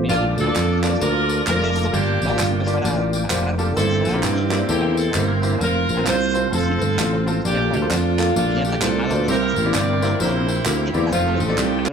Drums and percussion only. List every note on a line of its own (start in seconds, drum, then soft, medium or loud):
0.09 tambourine medium
0.38 tambourine medium
0.56 clap medium
0.56 tambourine medium
0.84 clap medium
0.84 tambourine medium
1.01 tambourine medium
1.29 tambourine medium
1.47 clap loud
1.47 tambourine loud
1.76 tambourine medium
1.94 tambourine medium
2.22 tambourine medium
2.39 clap medium
2.39 tambourine medium
2.67 tambourine medium
2.85 tambourine medium
3.13 tambourine medium
3.30 clap loud
3.30 tambourine loud
3.59 tambourine medium
3.77 tambourine medium
4.05 tambourine medium
4.23 clap medium
4.23 tambourine medium
4.51 clap medium
4.51 tambourine medium
4.69 tambourine medium
4.97 tambourine medium
5.14 clap loud
5.14 tambourine loud
5.43 tambourine medium
5.61 tambourine medium
5.89 tambourine medium
6.07 clap loud
6.07 tambourine medium
6.35 tambourine medium
6.53 tambourine medium
6.82 tambourine medium
6.99 clap medium
6.99 tambourine loud
7.28 tambourine medium
7.45 tambourine medium
7.73 tambourine medium
7.91 clap medium
7.91 tambourine medium
8.19 clap medium
8.19 tambourine medium
8.36 tambourine medium
8.65 tambourine medium
8.82 clap loud
8.82 tambourine medium
9.10 tambourine medium
9.28 tambourine medium
9.56 tambourine medium
9.74 clap medium
9.74 tambourine medium
10.02 tambourine medium
10.20 tambourine medium
10.48 tambourine medium
10.66 clap loud
10.66 tambourine loud
10.94 tambourine medium
11.12 tambourine medium
11.40 tambourine medium
11.58 clap loud
11.58 tambourine medium